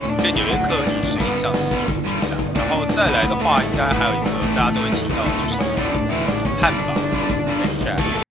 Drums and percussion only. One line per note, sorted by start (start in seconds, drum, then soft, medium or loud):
0.18 snare loud
0.18 open hi-hat soft
0.36 kick medium
0.53 kick loud
0.53 open hi-hat soft
0.86 snare loud
0.86 open hi-hat medium
1.03 kick medium
1.20 kick loud
1.20 open hi-hat medium
1.54 snare loud
1.54 open hi-hat medium
1.71 kick medium
1.88 kick loud
1.88 open hi-hat medium
2.22 snare loud
2.22 open hi-hat medium
2.39 kick medium
2.56 kick loud
2.56 open hi-hat medium
2.89 snare loud
2.89 open hi-hat soft
3.06 kick medium
3.23 kick loud
3.23 open hi-hat medium
3.57 snare loud
3.57 open hi-hat medium
3.74 kick medium
3.91 kick loud
3.91 open hi-hat medium
4.26 snare loud
4.26 open hi-hat soft
4.42 kick medium
4.58 kick loud
4.58 open hi-hat medium
4.92 snare loud
4.92 open hi-hat medium
5.10 kick medium
5.26 kick loud
5.26 open hi-hat medium
5.60 snare loud
5.60 open hi-hat medium
5.77 kick medium
5.95 kick loud
5.95 open hi-hat medium
6.28 snare loud
6.28 open hi-hat medium
6.45 kick medium
6.62 kick loud
6.62 open hi-hat medium
6.96 snare loud
6.96 open hi-hat soft
7.13 kick medium
7.29 kick loud
7.29 open hi-hat medium
7.64 snare loud
7.64 open hi-hat medium
7.81 kick medium
7.98 kick loud
7.98 crash loud
7.98 crash medium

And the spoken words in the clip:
对纽约客饮食印象其实就是披萨。然后再来的话，应该还有一个大家都会提到的，就是那个汉堡，Big Shack